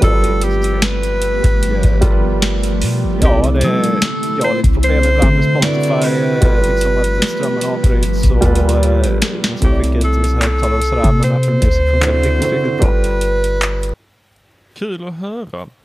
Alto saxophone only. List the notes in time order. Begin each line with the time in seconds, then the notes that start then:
0.03 A4
0.44 G4
0.83 B4
3.25 G4
3.65 A4
4.44 C5
4.84 C5
5.64 D5
6.04 B4
9.64 G4
10.04 A4
10.44 A4
11.24 C5
12.84 B4